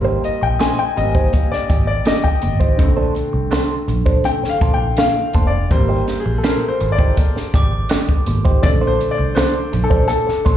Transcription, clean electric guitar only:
0.05 D#4 G4 C5
0.23 muted clean electric guitar stroke
0.41 muted clean electric guitar stroke
0.59 D#4 G4 C5
0.96 muted clean electric guitar stroke
1.15 D#4 G4 C5
1.52 muted clean electric guitar stroke
1.70 D#4 G4 D5
1.88 muted clean electric guitar stroke
2.06 D#4 G4 D5
2.42 muted clean electric guitar stroke
2.60 D#4 G4 C5
2.78 muted clean electric guitar stroke
2.97 D4 A4 C5
3.15 muted clean electric guitar stroke
3.33 muted clean electric guitar stroke
3.51 D4 A4 C5
3.87 muted clean electric guitar stroke
4.06 D4 A4 C5
4.25 muted clean electric guitar stroke
4.43 muted clean electric guitar stroke
4.61 D4 A4 C5
4.80 muted clean electric guitar stroke
4.98 muted clean electric guitar stroke
5.34 D4 A4 C5
5.70 muted clean electric guitar stroke
5.89 D#4 G4 C5
6.26 muted clean electric guitar stroke
6.44 D#4 G4 C5
6.80 muted clean electric guitar stroke
6.99 D#4 G4 C5
7.17 muted clean electric guitar stroke
7.36 muted clean electric guitar stroke
7.54 D#4 G4 D5
7.73 muted clean electric guitar stroke
7.90 D#4 G4 D5
8.27 muted clean electric guitar stroke
8.45 D#4 G4 C5
8.81 D4 A4 C5
9.18 muted clean electric guitar stroke
9.36 D4 A4 C5
9.72 muted clean electric guitar stroke
9.90 D4 A4 C5
10.27 muted clean electric guitar stroke
10.45 D4 A4 C5

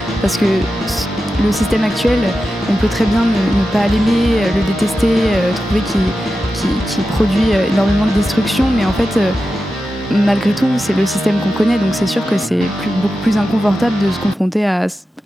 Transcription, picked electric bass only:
0.06 A#1
0.26 A#1
0.43 A#1
0.62 A#1
0.80 A1
0.98 G1
1.17 G1
1.35 G1
1.54 D#2
1.71 D#2
1.90 C2
2.08 D#3
2.28 A#2
2.44 A#1
2.64 A#1
2.80 A#1
3.00 A#1
3.17 A#1
3.36 A#1
3.53 A#1
3.72 F1
3.89 G1
4.08 G1
4.26 D2
4.43 D#2
4.62 D#2
4.80 C2
4.98 D#3
5.16 A#2
5.34 A#1
5.52 A#1
5.70 A#1
5.89 A#1
6.07 A#1
6.24 A#1
6.43 A#1
6.61 A1
6.80 G1
6.97 G1
7.16 G1
7.33 D#2
7.52 D#2
7.70 C2
7.90 D#3
8.07 A2
8.25 G1
8.44 G1
8.62 G1
8.79 G1
8.98 G1
9.16 G1
9.34 G1
9.51 G1
9.69 C2
9.88 C2
10.07 C2
10.26 C2
10.44 A1
10.62 C3
10.80 E2
10.98 D#2
11.17 D#2
11.34 D#2
11.52 D#2
11.71 D#2
11.89 C2
12.08 D#3
12.26 C3
12.43 A#2
12.62 G1
12.79 G1
12.98 G1
13.16 G1
13.34 E1
13.52 G2
13.71 E2
13.88 D2
14.07 F1
14.25 F1

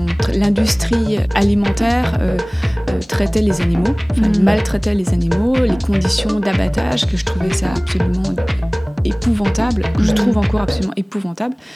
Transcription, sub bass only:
0.09 D2
0.58 D2
0.93 D2
1.42 D2
1.55 D1
1.90 D2
2.04 D2
2.53 D2
2.88 D2
3.37 D2
3.50 D1
3.85 D2
3.99 D2
4.48 D2
4.83 D2
5.32 D2
5.45 D1
5.80 D2
5.94 D2
6.78 D2
7.27 D2
7.41 D1
7.76 D2
7.89 D2
8.38 D2
8.73 D2
9.22 D2
9.36 D1
9.71 D2
9.84 D2
10.33 D2
10.68 D2

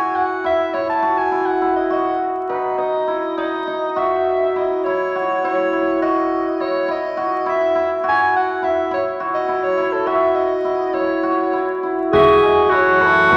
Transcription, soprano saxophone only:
Already playing: G#5
0.16 F#5
0.46 E5
0.74 C#5
0.89 A5
1.18 G#5
1.46 F#5
1.76 D#5
1.92 D#5
2.49 B4
2.79 D#5
3.39 D#5
3.97 E5
4.57 D#5
4.84 C#5
5.45 C#5
6.02 D#5
6.61 C#5
6.91 D#5
7.49 E5
8.09 G#5
8.36 F#5
8.64 E5
8.94 C#5
9.34 D#5
9.64 C#5
9.92 A4
10.07 E5
10.35 D#5
10.94 C#5
12.15 E5
12.45 D#5
12.74 C#5
13.02 A4
13.31 B4

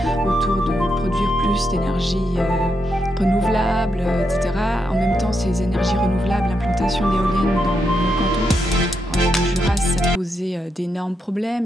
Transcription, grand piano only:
0.03 D#3 A#3 F4 G4
0.07 D5
0.67 D#3 A#3 F4 G4 D5
1.43 D#3 A#3 F4 G4 D5
1.72 F3 C4 G4 A4 E5
2.36 F3 C4 G4 A4
2.40 E5
3.41 F3 C4 G4 A4 E5
4.05 F3 C4 G4 A4 E5
5.10 A#2 A#3 G#4 C5
5.14 D5
5.74 A#2 A#3 G#4 C5
5.78 D5
6.80 D#3 A#3 F4 G4 D5
7.43 D#3 A#3 F4 G4 D5
8.19 D#3 A#3 F4 G4 D5

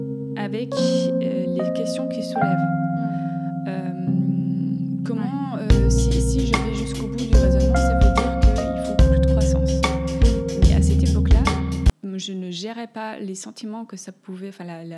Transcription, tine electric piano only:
Already playing: C#3 G#3 C4 A#4
0.72 C#5
0.77 F3 A#3 C4 C5
1.59 D#5
2.36 G5
2.42 D#3 F3 C4 F5
4.07 C#3 F3 G3 C4
5.70 C#3 G#3 C4 A#4
7.34 F3 A#3 C4 C5
7.75 F5
8.58 D#5
8.99 D#3 F3 C4 C5
10.23 A#4
10.64 C#3 F3 G3 C4

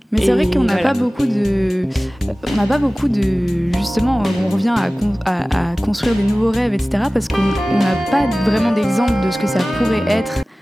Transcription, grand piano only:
0.18 D#3 A#3 C4 D4 G4
3.73 D#3 A#3 C4 D4 F4
7.30 D#3 A#3 C4 D4 G4
7.55 D#3 A#3 C4 D4 G4
8.07 D#3 A#3 C4 D4 A#4
9.09 D#3 A#3 C4 D4 A#4
9.34 D#3 A#3 C4 D4 A#4
9.85 D#3 A#3 C4 D4 G4

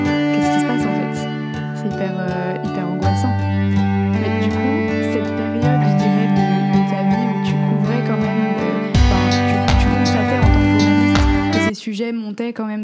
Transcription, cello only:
Already playing: D4
3.40 G3
4.15 A3
4.52 A3
5.81 G3
7.85 A3
8.95 B3
9.68 B3
10.43 D4
11.53 E4

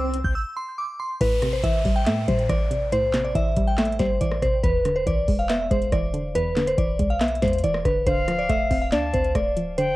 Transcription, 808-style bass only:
Already playing: C2
0.24 C2
1.21 A1
1.64 A1
1.85 A1
2.07 A2
2.28 A2
2.49 A1
2.92 B1
3.14 A1
3.35 A1
3.57 A1
4.00 G1
4.21 A1
4.42 A1
4.64 E1
5.07 B1
5.28 E1
5.71 E1
5.92 E1
6.78 E1
7.00 B1
7.42 E2
7.64 E1
7.85 E1
8.07 D1
8.49 D1
8.71 D1
8.92 D2
9.14 D2
9.35 D1
9.78 E1

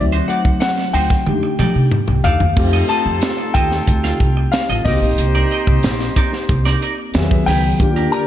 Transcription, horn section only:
2.57 D#4 F4 A4
4.86 D#4 G4 C5
7.15 G#4 B4 E5
7.80 G4 A#4 D5

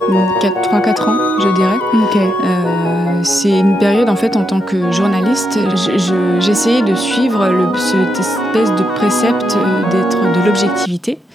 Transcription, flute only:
Already playing: C#6
0.12 A#5
0.55 F#5
0.96 D#6
1.38 C#6
1.81 B5
2.22 C#6
2.64 A#5
2.85 G#5
3.05 F5
3.27 G#5
3.49 G#5
3.95 F#5
4.82 F#5
4.92 A#5
5.01 F#5
5.12 A#5
5.22 F#5
5.34 A#5
5.44 F#5
5.56 A#5
5.65 F#5
5.76 A#5
5.86 F#5
5.96 A#5
6.07 F#5
6.18 A#5
6.29 F#5
6.39 A#5
6.47 F#5
6.57 A#5
6.68 F#5
6.79 A#5
6.89 F#5
7.00 A#5
7.10 F#5
7.20 A#5
7.32 B5
7.40 G#5
7.50 B5
7.61 G#5
7.72 B5
7.82 G#5
7.92 B5
8.01 G#5
8.14 B5
8.24 G#5
8.35 B5
8.44 G#5
8.54 G#5
8.67 B5
8.77 G#5
8.88 B5
8.99 G#5
9.10 B5
9.19 G#5
9.29 B5
9.40 G#5
9.50 B5
9.62 G#5
9.73 B5
9.83 F#5

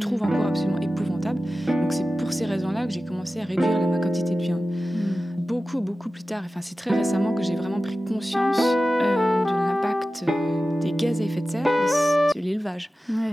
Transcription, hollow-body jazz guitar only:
0.24 G2
0.28 E3 B3
0.34 D4
1.67 E3 B3 D4
3.58 F3 C4
3.62 D#4 A4
6.90 G3 B3 E4
8.58 B3 E4
10.28 E3 D4 G#4
11.65 D4 G#4

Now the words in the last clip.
trouve encore absolument épouvantable. Donc c'est pour ces raisons-là que j'ai commencé à réduire la, ma quantité de viande. Mm. Beaucoup, beaucoup plus tard, enfin c'est très récemment que j'ai vraiment pris conscience euh, de l'impact euh, des gaz à effet de serre de, l'élevage.